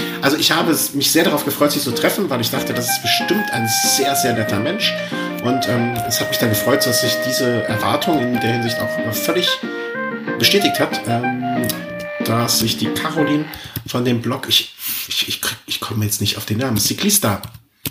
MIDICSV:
0, 0, Header, 1, 5, 480
1, 0, Start_track
1, 0, Key_signature, -3, "minor"
1, 0, Tempo, 321716
1, 452, Time_signature, 4, 2, 24, 8
1, 22368, End_track
2, 0, Start_track
2, 0, Title_t, "Clarinet"
2, 0, Program_c, 0, 71
2, 0, Note_on_c, 0, 70, 78
2, 185, Note_off_c, 0, 70, 0
2, 3817, Note_on_c, 0, 74, 87
2, 4035, Note_off_c, 0, 74, 0
2, 4067, Note_on_c, 0, 75, 90
2, 4171, Note_off_c, 0, 75, 0
2, 4303, Note_on_c, 0, 79, 107
2, 4407, Note_off_c, 0, 79, 0
2, 4531, Note_on_c, 0, 77, 91
2, 4752, Note_off_c, 0, 77, 0
2, 4780, Note_on_c, 0, 80, 98
2, 4996, Note_off_c, 0, 80, 0
2, 5046, Note_on_c, 0, 80, 103
2, 5268, Note_on_c, 0, 79, 109
2, 5290, Note_off_c, 0, 80, 0
2, 5976, Note_off_c, 0, 79, 0
2, 5997, Note_on_c, 0, 77, 99
2, 6492, Note_on_c, 0, 75, 90
2, 6514, Note_off_c, 0, 77, 0
2, 6708, Note_off_c, 0, 75, 0
2, 6746, Note_on_c, 0, 74, 89
2, 7199, Note_on_c, 0, 75, 92
2, 7221, Note_off_c, 0, 74, 0
2, 7421, Note_off_c, 0, 75, 0
2, 7428, Note_on_c, 0, 74, 88
2, 7531, Note_off_c, 0, 74, 0
2, 7650, Note_on_c, 0, 72, 90
2, 7870, Note_off_c, 0, 72, 0
2, 7902, Note_on_c, 0, 74, 87
2, 8148, Note_on_c, 0, 77, 100
2, 8170, Note_off_c, 0, 74, 0
2, 8401, Note_on_c, 0, 75, 93
2, 8423, Note_off_c, 0, 77, 0
2, 8627, Note_on_c, 0, 79, 89
2, 8650, Note_off_c, 0, 75, 0
2, 8863, Note_on_c, 0, 77, 92
2, 8885, Note_off_c, 0, 79, 0
2, 9093, Note_off_c, 0, 77, 0
2, 9105, Note_on_c, 0, 75, 103
2, 11435, Note_off_c, 0, 75, 0
2, 11482, Note_on_c, 0, 72, 89
2, 11725, Note_on_c, 0, 74, 91
2, 11748, Note_off_c, 0, 72, 0
2, 11976, Note_on_c, 0, 77, 106
2, 11998, Note_off_c, 0, 74, 0
2, 12210, Note_off_c, 0, 77, 0
2, 12219, Note_on_c, 0, 75, 89
2, 12323, Note_off_c, 0, 75, 0
2, 12462, Note_on_c, 0, 79, 101
2, 12936, Note_on_c, 0, 75, 101
2, 12958, Note_off_c, 0, 79, 0
2, 13642, Note_off_c, 0, 75, 0
2, 13651, Note_on_c, 0, 74, 97
2, 14095, Note_off_c, 0, 74, 0
2, 14124, Note_on_c, 0, 72, 97
2, 14232, Note_off_c, 0, 72, 0
2, 14367, Note_on_c, 0, 70, 85
2, 14840, Note_on_c, 0, 72, 95
2, 14862, Note_off_c, 0, 70, 0
2, 15072, Note_off_c, 0, 72, 0
2, 15081, Note_on_c, 0, 70, 78
2, 15191, Note_off_c, 0, 70, 0
2, 15331, Note_on_c, 0, 72, 85
2, 15438, Note_off_c, 0, 72, 0
2, 15555, Note_on_c, 0, 74, 88
2, 15784, Note_off_c, 0, 74, 0
2, 15798, Note_on_c, 0, 77, 100
2, 16026, Note_off_c, 0, 77, 0
2, 16045, Note_on_c, 0, 75, 92
2, 16154, Note_off_c, 0, 75, 0
2, 16295, Note_on_c, 0, 79, 85
2, 16402, Note_off_c, 0, 79, 0
2, 16539, Note_on_c, 0, 77, 96
2, 16645, Note_off_c, 0, 77, 0
2, 16759, Note_on_c, 0, 79, 107
2, 16870, Note_off_c, 0, 79, 0
2, 17029, Note_on_c, 0, 77, 94
2, 17251, Note_on_c, 0, 75, 87
2, 17273, Note_off_c, 0, 77, 0
2, 17481, Note_off_c, 0, 75, 0
2, 17490, Note_on_c, 0, 74, 88
2, 19112, Note_off_c, 0, 74, 0
2, 19646, Note_on_c, 0, 72, 88
2, 19872, Note_off_c, 0, 72, 0
2, 22368, End_track
3, 0, Start_track
3, 0, Title_t, "Nylon-string guitar"
3, 0, Program_c, 1, 24
3, 0, Note_on_c, 1, 62, 83
3, 0, Note_on_c, 1, 65, 67
3, 0, Note_on_c, 1, 70, 86
3, 300, Note_off_c, 1, 62, 0
3, 304, Note_off_c, 1, 65, 0
3, 310, Note_off_c, 1, 70, 0
3, 923, Note_on_c, 1, 63, 69
3, 931, Note_on_c, 1, 67, 73
3, 933, Note_on_c, 1, 72, 79
3, 1262, Note_off_c, 1, 63, 0
3, 1267, Note_off_c, 1, 67, 0
3, 1267, Note_off_c, 1, 72, 0
3, 1881, Note_on_c, 1, 63, 84
3, 1883, Note_on_c, 1, 67, 77
3, 1887, Note_on_c, 1, 72, 101
3, 2221, Note_off_c, 1, 63, 0
3, 2222, Note_off_c, 1, 67, 0
3, 2222, Note_off_c, 1, 72, 0
3, 2846, Note_on_c, 1, 62, 72
3, 2854, Note_on_c, 1, 65, 70
3, 2854, Note_on_c, 1, 70, 91
3, 3184, Note_off_c, 1, 62, 0
3, 3186, Note_off_c, 1, 65, 0
3, 3187, Note_off_c, 1, 70, 0
3, 3796, Note_on_c, 1, 62, 74
3, 3803, Note_on_c, 1, 65, 65
3, 3811, Note_on_c, 1, 70, 81
3, 4137, Note_off_c, 1, 62, 0
3, 4140, Note_off_c, 1, 65, 0
3, 4144, Note_off_c, 1, 70, 0
3, 4767, Note_on_c, 1, 63, 64
3, 4770, Note_on_c, 1, 67, 60
3, 4779, Note_on_c, 1, 72, 69
3, 5102, Note_off_c, 1, 63, 0
3, 5102, Note_off_c, 1, 67, 0
3, 5108, Note_off_c, 1, 72, 0
3, 5728, Note_on_c, 1, 63, 75
3, 5738, Note_on_c, 1, 67, 63
3, 5743, Note_on_c, 1, 72, 78
3, 6062, Note_off_c, 1, 63, 0
3, 6068, Note_off_c, 1, 67, 0
3, 6068, Note_off_c, 1, 72, 0
3, 6682, Note_on_c, 1, 62, 70
3, 6688, Note_on_c, 1, 65, 60
3, 6695, Note_on_c, 1, 70, 69
3, 7019, Note_off_c, 1, 62, 0
3, 7020, Note_off_c, 1, 65, 0
3, 7025, Note_off_c, 1, 70, 0
3, 7623, Note_on_c, 1, 62, 79
3, 7636, Note_on_c, 1, 65, 68
3, 7638, Note_on_c, 1, 67, 88
3, 7969, Note_off_c, 1, 62, 0
3, 7975, Note_off_c, 1, 67, 0
3, 7976, Note_off_c, 1, 65, 0
3, 8579, Note_on_c, 1, 63, 64
3, 8584, Note_on_c, 1, 67, 57
3, 8587, Note_on_c, 1, 72, 69
3, 8927, Note_off_c, 1, 63, 0
3, 8928, Note_off_c, 1, 67, 0
3, 8931, Note_off_c, 1, 72, 0
3, 9537, Note_on_c, 1, 63, 75
3, 9541, Note_on_c, 1, 67, 71
3, 9548, Note_on_c, 1, 72, 85
3, 9886, Note_off_c, 1, 63, 0
3, 9887, Note_off_c, 1, 67, 0
3, 9892, Note_off_c, 1, 72, 0
3, 10493, Note_on_c, 1, 63, 79
3, 10507, Note_on_c, 1, 67, 75
3, 10513, Note_on_c, 1, 72, 79
3, 10844, Note_off_c, 1, 63, 0
3, 10851, Note_off_c, 1, 67, 0
3, 10852, Note_off_c, 1, 72, 0
3, 11456, Note_on_c, 1, 63, 90
3, 11463, Note_on_c, 1, 67, 82
3, 11471, Note_on_c, 1, 72, 98
3, 11807, Note_off_c, 1, 63, 0
3, 11808, Note_off_c, 1, 67, 0
3, 11813, Note_off_c, 1, 72, 0
3, 12423, Note_on_c, 1, 63, 64
3, 12433, Note_on_c, 1, 67, 58
3, 12441, Note_on_c, 1, 72, 65
3, 12770, Note_off_c, 1, 63, 0
3, 12775, Note_off_c, 1, 67, 0
3, 12777, Note_off_c, 1, 72, 0
3, 13387, Note_on_c, 1, 63, 73
3, 13400, Note_on_c, 1, 67, 64
3, 13402, Note_on_c, 1, 75, 86
3, 13733, Note_off_c, 1, 63, 0
3, 13735, Note_off_c, 1, 67, 0
3, 13740, Note_off_c, 1, 75, 0
3, 14360, Note_on_c, 1, 62, 58
3, 14369, Note_on_c, 1, 65, 62
3, 14373, Note_on_c, 1, 70, 74
3, 14701, Note_off_c, 1, 62, 0
3, 14702, Note_off_c, 1, 65, 0
3, 14706, Note_off_c, 1, 70, 0
3, 15298, Note_on_c, 1, 62, 76
3, 15310, Note_on_c, 1, 65, 72
3, 15318, Note_on_c, 1, 70, 77
3, 15649, Note_off_c, 1, 62, 0
3, 15655, Note_off_c, 1, 65, 0
3, 15657, Note_off_c, 1, 70, 0
3, 16268, Note_on_c, 1, 63, 69
3, 16279, Note_on_c, 1, 67, 68
3, 16281, Note_on_c, 1, 72, 75
3, 16615, Note_off_c, 1, 63, 0
3, 16618, Note_off_c, 1, 67, 0
3, 16621, Note_off_c, 1, 72, 0
3, 17233, Note_on_c, 1, 63, 79
3, 17238, Note_on_c, 1, 67, 65
3, 17247, Note_on_c, 1, 75, 91
3, 17578, Note_off_c, 1, 67, 0
3, 17579, Note_off_c, 1, 63, 0
3, 17581, Note_off_c, 1, 75, 0
3, 18204, Note_on_c, 1, 62, 89
3, 18209, Note_on_c, 1, 65, 70
3, 18216, Note_on_c, 1, 70, 90
3, 18544, Note_off_c, 1, 62, 0
3, 18546, Note_off_c, 1, 65, 0
3, 18550, Note_off_c, 1, 70, 0
3, 19163, Note_on_c, 1, 62, 98
3, 19171, Note_on_c, 1, 65, 86
3, 19174, Note_on_c, 1, 70, 92
3, 19504, Note_off_c, 1, 62, 0
3, 19508, Note_off_c, 1, 65, 0
3, 19509, Note_off_c, 1, 70, 0
3, 19645, Note_on_c, 1, 63, 78
3, 19657, Note_on_c, 1, 67, 75
3, 19658, Note_on_c, 1, 72, 93
3, 19874, Note_off_c, 1, 63, 0
3, 19875, Note_off_c, 1, 72, 0
3, 19877, Note_off_c, 1, 67, 0
3, 22368, End_track
4, 0, Start_track
4, 0, Title_t, "Fingered electric bass"
4, 0, Program_c, 2, 33
4, 0, Note_on_c, 2, 41, 86
4, 343, Note_off_c, 2, 41, 0
4, 447, Note_on_c, 2, 36, 95
4, 1216, Note_off_c, 2, 36, 0
4, 1397, Note_on_c, 2, 36, 93
4, 1786, Note_off_c, 2, 36, 0
4, 1878, Note_on_c, 2, 43, 81
4, 2266, Note_off_c, 2, 43, 0
4, 2352, Note_on_c, 2, 34, 89
4, 3126, Note_off_c, 2, 34, 0
4, 3327, Note_on_c, 2, 34, 94
4, 3711, Note_off_c, 2, 34, 0
4, 3793, Note_on_c, 2, 41, 82
4, 4183, Note_off_c, 2, 41, 0
4, 4292, Note_on_c, 2, 36, 98
4, 5057, Note_off_c, 2, 36, 0
4, 5250, Note_on_c, 2, 36, 95
4, 5632, Note_off_c, 2, 36, 0
4, 5729, Note_on_c, 2, 36, 82
4, 6111, Note_off_c, 2, 36, 0
4, 6204, Note_on_c, 2, 34, 94
4, 6972, Note_off_c, 2, 34, 0
4, 7157, Note_on_c, 2, 34, 95
4, 7543, Note_off_c, 2, 34, 0
4, 7651, Note_on_c, 2, 41, 87
4, 8032, Note_off_c, 2, 41, 0
4, 8116, Note_on_c, 2, 36, 92
4, 8886, Note_off_c, 2, 36, 0
4, 9072, Note_on_c, 2, 36, 97
4, 9460, Note_off_c, 2, 36, 0
4, 9551, Note_on_c, 2, 43, 87
4, 9940, Note_off_c, 2, 43, 0
4, 10033, Note_on_c, 2, 36, 85
4, 10805, Note_off_c, 2, 36, 0
4, 10997, Note_on_c, 2, 36, 91
4, 11384, Note_off_c, 2, 36, 0
4, 11465, Note_on_c, 2, 43, 81
4, 11856, Note_off_c, 2, 43, 0
4, 11952, Note_on_c, 2, 36, 85
4, 12149, Note_off_c, 2, 36, 0
4, 12913, Note_on_c, 2, 39, 97
4, 13406, Note_off_c, 2, 39, 0
4, 13406, Note_on_c, 2, 43, 84
4, 13790, Note_off_c, 2, 43, 0
4, 13882, Note_on_c, 2, 34, 80
4, 14075, Note_off_c, 2, 34, 0
4, 14836, Note_on_c, 2, 38, 107
4, 15324, Note_off_c, 2, 38, 0
4, 15324, Note_on_c, 2, 41, 94
4, 15710, Note_off_c, 2, 41, 0
4, 15806, Note_on_c, 2, 36, 86
4, 15999, Note_off_c, 2, 36, 0
4, 16758, Note_on_c, 2, 39, 104
4, 17243, Note_off_c, 2, 39, 0
4, 17243, Note_on_c, 2, 41, 101
4, 17630, Note_off_c, 2, 41, 0
4, 17725, Note_on_c, 2, 34, 84
4, 17919, Note_off_c, 2, 34, 0
4, 18697, Note_on_c, 2, 38, 110
4, 19168, Note_off_c, 2, 38, 0
4, 19168, Note_on_c, 2, 41, 99
4, 19554, Note_off_c, 2, 41, 0
4, 19649, Note_on_c, 2, 36, 96
4, 19874, Note_off_c, 2, 36, 0
4, 22368, End_track
5, 0, Start_track
5, 0, Title_t, "Drums"
5, 192, Note_on_c, 9, 73, 68
5, 341, Note_off_c, 9, 73, 0
5, 425, Note_on_c, 9, 74, 67
5, 438, Note_on_c, 9, 63, 35
5, 574, Note_off_c, 9, 74, 0
5, 587, Note_off_c, 9, 63, 0
5, 916, Note_on_c, 9, 73, 71
5, 930, Note_on_c, 9, 63, 92
5, 1065, Note_off_c, 9, 73, 0
5, 1079, Note_off_c, 9, 63, 0
5, 1152, Note_on_c, 9, 73, 62
5, 1301, Note_off_c, 9, 73, 0
5, 1400, Note_on_c, 9, 74, 67
5, 1414, Note_on_c, 9, 63, 35
5, 1549, Note_off_c, 9, 74, 0
5, 1563, Note_off_c, 9, 63, 0
5, 1889, Note_on_c, 9, 73, 68
5, 1891, Note_on_c, 9, 63, 80
5, 2039, Note_off_c, 9, 73, 0
5, 2041, Note_off_c, 9, 63, 0
5, 2122, Note_on_c, 9, 73, 71
5, 2271, Note_off_c, 9, 73, 0
5, 2366, Note_on_c, 9, 63, 34
5, 2372, Note_on_c, 9, 74, 66
5, 2515, Note_off_c, 9, 63, 0
5, 2521, Note_off_c, 9, 74, 0
5, 2599, Note_on_c, 9, 64, 73
5, 2748, Note_off_c, 9, 64, 0
5, 2842, Note_on_c, 9, 63, 80
5, 2853, Note_on_c, 9, 73, 65
5, 2991, Note_off_c, 9, 63, 0
5, 3002, Note_off_c, 9, 73, 0
5, 3083, Note_on_c, 9, 73, 65
5, 3232, Note_off_c, 9, 73, 0
5, 3320, Note_on_c, 9, 74, 68
5, 3330, Note_on_c, 9, 63, 35
5, 3469, Note_off_c, 9, 74, 0
5, 3480, Note_off_c, 9, 63, 0
5, 3801, Note_on_c, 9, 63, 83
5, 3801, Note_on_c, 9, 64, 84
5, 3804, Note_on_c, 9, 73, 63
5, 3950, Note_off_c, 9, 63, 0
5, 3950, Note_off_c, 9, 64, 0
5, 3953, Note_off_c, 9, 73, 0
5, 4043, Note_on_c, 9, 73, 62
5, 4192, Note_off_c, 9, 73, 0
5, 4280, Note_on_c, 9, 74, 68
5, 4287, Note_on_c, 9, 63, 33
5, 4430, Note_off_c, 9, 74, 0
5, 4436, Note_off_c, 9, 63, 0
5, 4769, Note_on_c, 9, 63, 93
5, 4769, Note_on_c, 9, 73, 68
5, 4918, Note_off_c, 9, 73, 0
5, 4919, Note_off_c, 9, 63, 0
5, 5006, Note_on_c, 9, 73, 66
5, 5155, Note_off_c, 9, 73, 0
5, 5246, Note_on_c, 9, 63, 33
5, 5247, Note_on_c, 9, 74, 74
5, 5395, Note_off_c, 9, 63, 0
5, 5396, Note_off_c, 9, 74, 0
5, 5725, Note_on_c, 9, 63, 81
5, 5730, Note_on_c, 9, 73, 66
5, 5874, Note_off_c, 9, 63, 0
5, 5879, Note_off_c, 9, 73, 0
5, 5958, Note_on_c, 9, 73, 69
5, 6107, Note_off_c, 9, 73, 0
5, 6204, Note_on_c, 9, 74, 59
5, 6210, Note_on_c, 9, 63, 33
5, 6354, Note_off_c, 9, 74, 0
5, 6359, Note_off_c, 9, 63, 0
5, 6444, Note_on_c, 9, 64, 73
5, 6593, Note_off_c, 9, 64, 0
5, 6676, Note_on_c, 9, 73, 71
5, 6679, Note_on_c, 9, 63, 87
5, 6825, Note_off_c, 9, 73, 0
5, 6828, Note_off_c, 9, 63, 0
5, 6923, Note_on_c, 9, 73, 71
5, 7072, Note_off_c, 9, 73, 0
5, 7155, Note_on_c, 9, 74, 75
5, 7169, Note_on_c, 9, 63, 35
5, 7304, Note_off_c, 9, 74, 0
5, 7318, Note_off_c, 9, 63, 0
5, 7634, Note_on_c, 9, 63, 86
5, 7634, Note_on_c, 9, 64, 86
5, 7641, Note_on_c, 9, 73, 63
5, 7783, Note_off_c, 9, 63, 0
5, 7783, Note_off_c, 9, 64, 0
5, 7790, Note_off_c, 9, 73, 0
5, 7875, Note_on_c, 9, 73, 62
5, 8024, Note_off_c, 9, 73, 0
5, 8121, Note_on_c, 9, 63, 37
5, 8125, Note_on_c, 9, 74, 68
5, 8270, Note_off_c, 9, 63, 0
5, 8274, Note_off_c, 9, 74, 0
5, 8592, Note_on_c, 9, 63, 94
5, 8600, Note_on_c, 9, 73, 74
5, 8741, Note_off_c, 9, 63, 0
5, 8749, Note_off_c, 9, 73, 0
5, 8842, Note_on_c, 9, 73, 71
5, 8991, Note_off_c, 9, 73, 0
5, 9067, Note_on_c, 9, 74, 71
5, 9069, Note_on_c, 9, 63, 35
5, 9217, Note_off_c, 9, 74, 0
5, 9218, Note_off_c, 9, 63, 0
5, 9550, Note_on_c, 9, 73, 64
5, 9561, Note_on_c, 9, 63, 83
5, 9699, Note_off_c, 9, 73, 0
5, 9710, Note_off_c, 9, 63, 0
5, 9786, Note_on_c, 9, 73, 68
5, 9935, Note_off_c, 9, 73, 0
5, 10020, Note_on_c, 9, 74, 61
5, 10027, Note_on_c, 9, 63, 33
5, 10169, Note_off_c, 9, 74, 0
5, 10176, Note_off_c, 9, 63, 0
5, 10267, Note_on_c, 9, 64, 70
5, 10416, Note_off_c, 9, 64, 0
5, 10510, Note_on_c, 9, 63, 92
5, 10514, Note_on_c, 9, 73, 69
5, 10659, Note_off_c, 9, 63, 0
5, 10663, Note_off_c, 9, 73, 0
5, 10740, Note_on_c, 9, 73, 63
5, 10889, Note_off_c, 9, 73, 0
5, 10983, Note_on_c, 9, 74, 71
5, 10997, Note_on_c, 9, 63, 34
5, 11132, Note_off_c, 9, 74, 0
5, 11146, Note_off_c, 9, 63, 0
5, 11465, Note_on_c, 9, 73, 69
5, 11467, Note_on_c, 9, 63, 86
5, 11467, Note_on_c, 9, 64, 82
5, 11614, Note_off_c, 9, 73, 0
5, 11616, Note_off_c, 9, 63, 0
5, 11616, Note_off_c, 9, 64, 0
5, 11708, Note_on_c, 9, 73, 73
5, 11857, Note_off_c, 9, 73, 0
5, 11943, Note_on_c, 9, 74, 55
5, 11948, Note_on_c, 9, 63, 35
5, 12092, Note_off_c, 9, 74, 0
5, 12098, Note_off_c, 9, 63, 0
5, 12432, Note_on_c, 9, 73, 71
5, 12441, Note_on_c, 9, 63, 103
5, 12581, Note_off_c, 9, 73, 0
5, 12590, Note_off_c, 9, 63, 0
5, 12681, Note_on_c, 9, 73, 73
5, 12830, Note_off_c, 9, 73, 0
5, 12920, Note_on_c, 9, 74, 67
5, 12921, Note_on_c, 9, 63, 34
5, 13069, Note_off_c, 9, 74, 0
5, 13070, Note_off_c, 9, 63, 0
5, 13159, Note_on_c, 9, 63, 65
5, 13308, Note_off_c, 9, 63, 0
5, 13394, Note_on_c, 9, 73, 58
5, 13399, Note_on_c, 9, 63, 86
5, 13543, Note_off_c, 9, 73, 0
5, 13548, Note_off_c, 9, 63, 0
5, 13635, Note_on_c, 9, 73, 66
5, 13640, Note_on_c, 9, 63, 77
5, 13784, Note_off_c, 9, 73, 0
5, 13790, Note_off_c, 9, 63, 0
5, 13869, Note_on_c, 9, 74, 64
5, 13879, Note_on_c, 9, 63, 34
5, 14018, Note_off_c, 9, 74, 0
5, 14028, Note_off_c, 9, 63, 0
5, 14348, Note_on_c, 9, 73, 77
5, 14366, Note_on_c, 9, 63, 98
5, 14497, Note_off_c, 9, 73, 0
5, 14516, Note_off_c, 9, 63, 0
5, 14591, Note_on_c, 9, 73, 65
5, 14740, Note_off_c, 9, 73, 0
5, 14839, Note_on_c, 9, 74, 69
5, 14844, Note_on_c, 9, 63, 32
5, 14988, Note_off_c, 9, 74, 0
5, 14993, Note_off_c, 9, 63, 0
5, 15085, Note_on_c, 9, 63, 68
5, 15234, Note_off_c, 9, 63, 0
5, 15313, Note_on_c, 9, 73, 64
5, 15333, Note_on_c, 9, 63, 81
5, 15333, Note_on_c, 9, 64, 80
5, 15462, Note_off_c, 9, 73, 0
5, 15482, Note_off_c, 9, 63, 0
5, 15482, Note_off_c, 9, 64, 0
5, 15562, Note_on_c, 9, 73, 67
5, 15711, Note_off_c, 9, 73, 0
5, 15806, Note_on_c, 9, 63, 35
5, 15811, Note_on_c, 9, 74, 68
5, 15956, Note_off_c, 9, 63, 0
5, 15960, Note_off_c, 9, 74, 0
5, 16284, Note_on_c, 9, 63, 94
5, 16284, Note_on_c, 9, 73, 75
5, 16433, Note_off_c, 9, 63, 0
5, 16434, Note_off_c, 9, 73, 0
5, 16526, Note_on_c, 9, 73, 68
5, 16675, Note_off_c, 9, 73, 0
5, 16762, Note_on_c, 9, 63, 33
5, 16765, Note_on_c, 9, 74, 76
5, 16912, Note_off_c, 9, 63, 0
5, 16914, Note_off_c, 9, 74, 0
5, 17245, Note_on_c, 9, 63, 85
5, 17254, Note_on_c, 9, 73, 62
5, 17394, Note_off_c, 9, 63, 0
5, 17403, Note_off_c, 9, 73, 0
5, 17491, Note_on_c, 9, 73, 69
5, 17640, Note_off_c, 9, 73, 0
5, 17727, Note_on_c, 9, 63, 37
5, 17729, Note_on_c, 9, 74, 63
5, 17876, Note_off_c, 9, 63, 0
5, 17879, Note_off_c, 9, 74, 0
5, 18205, Note_on_c, 9, 63, 100
5, 18214, Note_on_c, 9, 73, 81
5, 18355, Note_off_c, 9, 63, 0
5, 18364, Note_off_c, 9, 73, 0
5, 18473, Note_on_c, 9, 73, 71
5, 18622, Note_off_c, 9, 73, 0
5, 18697, Note_on_c, 9, 63, 32
5, 18703, Note_on_c, 9, 74, 74
5, 18846, Note_off_c, 9, 63, 0
5, 18852, Note_off_c, 9, 74, 0
5, 18941, Note_on_c, 9, 63, 72
5, 19090, Note_off_c, 9, 63, 0
5, 19176, Note_on_c, 9, 73, 65
5, 19180, Note_on_c, 9, 63, 91
5, 19180, Note_on_c, 9, 64, 79
5, 19325, Note_off_c, 9, 73, 0
5, 19329, Note_off_c, 9, 63, 0
5, 19329, Note_off_c, 9, 64, 0
5, 19419, Note_on_c, 9, 73, 75
5, 19429, Note_on_c, 9, 63, 71
5, 19568, Note_off_c, 9, 73, 0
5, 19578, Note_off_c, 9, 63, 0
5, 19661, Note_on_c, 9, 64, 102
5, 19670, Note_on_c, 9, 74, 97
5, 19811, Note_off_c, 9, 64, 0
5, 19819, Note_off_c, 9, 74, 0
5, 22368, End_track
0, 0, End_of_file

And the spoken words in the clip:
Also ich habe mich sehr darauf gefreut, sie zu treffen, weil ich dachte, das ist bestimmt ein sehr, sehr netter Mensch. Und ähm, es hat mich dann gefreut, dass sich diese Erwartung in der Hinsicht auch äh, völlig bestätigt hat, ähm, dass sich die Caroline von dem Blog, ich, ich, ich, ich komme jetzt nicht auf den Namen, Cyclista,